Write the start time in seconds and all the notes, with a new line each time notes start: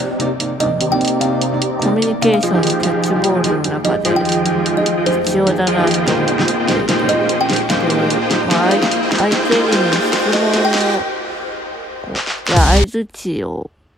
Already playing: C3 A#3 D#4 D6, riser
0.11 C4 G4 D5 D#5 A#5
0.19 C3 A#3 C4 D#4 G4 D5 D#5 A#5, closed hi-hat
0.39 C3 A#3 D#4 D5, closed hi-hat
0.59 C3 A#3 D#4 D5 D#5, closed hi-hat
0.81 C4 G4 D5 D#5 A#5, closed hi-hat
0.91 C3 A#3 D#4 D5 G5
1.01 closed hi-hat
1.05 closed hi-hat
1.08 closed hi-hat
1.20 C3 A#3 C4 D#4 G4 D5 D#5 F5 A#5, closed hi-hat
1.41 closed hi-hat
1.52 C3 A#3 D#4 D5
1.62 closed hi-hat
1.73 C4 G4 D5 D#5 A#5
1.81 C3 A#3 C4 D#4 G4 D5 D#5 A#5, closed hi-hat
2.01 C3 A#3 D#4 D5, closed hi-hat
2.21 C3 A#3 D#4 D5 F5, closed hi-hat
2.34 F5
2.43 F3 F4 G#4 D#5 G5, closed hi-hat
2.53 F3 D#4 G4 G#4
2.63 F2 D#3 G#4 G5, closed hi-hat
2.67 closed hi-hat
2.70 closed hi-hat
2.82 F3 D#4 F4 G4 G#4 D#5 G5, closed hi-hat
3.04 closed hi-hat
3.14 F3 D#4 G4 G#4
3.24 closed hi-hat
3.35 F3 F4 G#4 D#5 G5
3.43 F3 D#4 F4 G4 G#4 D#5 G5, closed hi-hat
3.64 F3 D#4 G4 G#4, closed hi-hat
3.84 F3 D#4 G4 G#4 D#5, closed hi-hat
4.05 F3 F4 G#4 D#5 G5, closed hi-hat
4.15 F3 D#4 G4 G#4 G5
4.25 closed hi-hat
4.29 closed hi-hat
4.32 closed hi-hat
4.44 F3 D#4 F4 G4 G#4 D#5 G5, closed hi-hat
4.66 closed hi-hat
4.76 F3 D#4 G4 G#4 D#5
4.86 closed hi-hat
4.97 F3 F4 G#4 D#5 G5
5.05 F3 D#4 F4 G4 G#4 C5 D#5 G5, closed hi-hat
5.25 F3 D#4 G4 G#4, closed hi-hat
5.46 F3 D#4 G4 G#4, closed hi-hat
5.67 F3 F4 G#4 D#5 G5, closed hi-hat
5.77 F3 D#4 G4 G#4
5.87 closed hi-hat
5.91 closed hi-hat
5.94 closed hi-hat
6.06 A#2 F3 G#3 A#3 D#4 F4 G4 G#4 C5 D#5 G5, snare, closed hi-hat
6.28 closed hi-hat
6.38 A#2 G#3 D#4 G4 C5, snare
6.48 closed hi-hat
6.60 A#3 F4 G#4 C5 D#5 G5
6.67 A#2 G#3 A#3 D#4 F4 G4 G#4 C5 D#5 G5, snare, closed hi-hat
6.88 A#2 G#3 A#3 D#4 F4 G4 G#4 C5 D#5 G5, snare, closed hi-hat
7.09 D#5, closed hi-hat
7.19 A#2 G#3 D#4 G4 C5
7.29 closed hi-hat
7.41 A#3 F4 G#4 C5 D#5 G5
7.48 A#2 G#3 A#3 D#4 F4 G4 G#4 C5 D#5 G5, snare, closed hi-hat
7.53 closed hi-hat
7.56 closed hi-hat
7.69 A#2 G#3 A#3 D#4 F4 G4 G#4 C5 D#5 F5 G5, snare, closed hi-hat
7.90 closed hi-hat
8.00 A#2 G#3 D#4 G4 C5
8.10 closed hi-hat
8.21 A#3 F4 G#4 C5 D#5 G5
8.29 A#2 G#3 A#3 D#4 F4 G4 G#4 C5 D#5 G5, snare, closed hi-hat
8.50 A#2 G#3 A#3 D#4 F4 G4 G#4 C5 D#5 G5, snare, closed hi-hat
8.71 F5, closed hi-hat
8.81 A#2 G#3 D#4 G4 C5 F5, snare
8.91 closed hi-hat
9.03 A#3 F4 G#4 C5 D#5 G5
9.11 G#2 A#2 G#3 A#3 D#4 F4 G4 G#4 A#4 C5 D#5 G5, snare, closed hi-hat
9.15 closed hi-hat
9.19 closed hi-hat
9.31 A#2 G#3 A#3 D#4 F4 G4 G#4 C5 D#5 G5, snare, closed hi-hat
9.52 snare, closed hi-hat
9.62 A#2 G#3 D#4 G4 C5
9.71 A#2 G#3 A#3 D#4 F4 G4 G#4 C5 D#5 G5, snare, closed hi-hat
9.93 snare, closed hi-hat
10.03 A#2 G#3 D#4 G4 C5
10.12 A#2 G#3 A#3 D#4 F4 G4 G#4 C5 D#5 G5, snare, closed hi-hat
10.33 D#5, snare, closed hi-hat
10.44 A#2 G#3 D#4 G4 C5
10.53 A#2 G#3 A#3 D#4 F4 G4 G#4 C5 D#5 G5, snare, closed hi-hat
10.65 G5
10.74 snare, closed hi-hat
10.78 closed hi-hat
10.81 A#2, closed hi-hat
10.85 G#3 D#4 G4 C5
12.16 snare
12.27 snare
12.47 snare
12.56 C2 C3 A#3 C4 D#4 G4 D5 D#5 A#5, kick, closed hi-hat, crash, downlifter
12.77 closed hi-hat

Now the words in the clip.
あの、コミュニケーションのキャッチボールの中で必要だなと思っていて、で、まあ、相手に質問を、じゃあ合図値を、